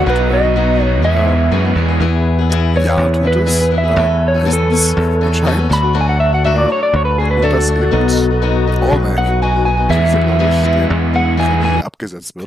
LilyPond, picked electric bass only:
\new Staff \with { instrumentName = "Picked electric bass" } { \clef bass \time 4/4 \key e \major \tempo 4 = 122 b,,2 e,4 fis,8 e,8 | e,2 e,2 | e,2 e,4. d,8~ | d,4. r8 d,2 |
b,,2 b,,2 | e,2 e,2 | }